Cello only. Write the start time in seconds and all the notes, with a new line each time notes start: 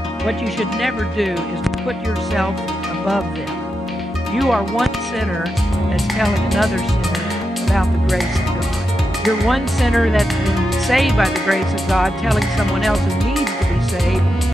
5.57 G#3
6.37 A#3
6.90 F#3
7.16 G#3
7.42 A#3
9.52 B3
9.67 C#4
10.05 D#4
10.57 F4
10.84 D#4
11.64 C#4
14.02 B3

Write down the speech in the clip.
what you should never do is put yourself above them. You are one sinner that's telling another sinner about the grace of God. You're one sinner that's been saved by the grace of God, telling someone else who needs to be saved